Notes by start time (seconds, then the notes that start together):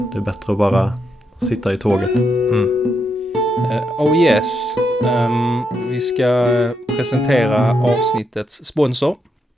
Already playing: A4
0.00 B3
0.70 B2
1.42 B3
1.90 F#4
2.14 B2 B3
2.85 B3
3.35 A4
3.57 B2
4.06 A4
4.30 B3
4.77 B4
5.01 B2 A4
5.71 F#3 F#4
6.41 F#2 F#4
6.89 G#4
7.13 C#3
7.57 B2
7.84 A2 A4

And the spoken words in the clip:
Det är bättre att bara sitta i tåget. Mm. Eh, oh yes. Ehm, vi ska presentera avsnittets sponsor